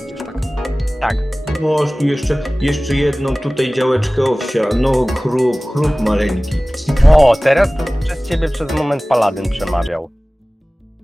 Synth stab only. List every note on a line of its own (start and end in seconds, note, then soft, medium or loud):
0.57 1.09 B3 medium
0.57 1.09 F#4 medium
0.57 1.09 G#4 medium
0.57 1.09 A#4 medium
0.57 1.09 D#5 medium
1.47 1.52 A3 loud
1.47 1.52 E4 medium
1.47 1.52 F#4 medium
1.47 1.52 G#4 medium
1.47 1.52 C#5 loud
2.90 3.05 E3 medium
2.90 3.05 B3 medium
2.90 3.05 C#4 medium
2.90 3.05 D#4 medium
2.90 3.05 G#4 loud
4.41 4.46 B3 medium
4.41 4.46 F#4 medium
4.41 4.46 G#4 medium
4.41 4.46 A#4 medium
4.41 4.46 D#5 medium
5.08 5.13 A3 medium
5.08 5.13 E4 medium
5.08 5.13 F#4 medium
5.08 5.13 G#4 medium
5.08 5.13 C#5 loud
6.89 6.97 E3 medium
6.89 6.97 B3 medium
6.89 6.97 C#4 medium
6.89 6.97 D#4 medium
6.89 6.97 G#4 medium
7.79 8.31 B3 medium
7.79 8.31 F#4 medium
7.79 8.31 G#4 medium
7.79 8.31 A#4 medium
7.79 8.31 D#5 medium
8.69 8.74 A3 medium
8.69 8.74 E4 medium
8.69 8.74 F#4 medium
8.69 8.74 G#4 medium
8.69 8.74 C#5 loud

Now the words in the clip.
idziesz, tak? Tak. Masz tu jeszcze, jeszcze jedną tutaj działeczkę owsia. No chrup, chrup maleńki. O, teraz to przez ciebie przez moment Paladyn przemawiał.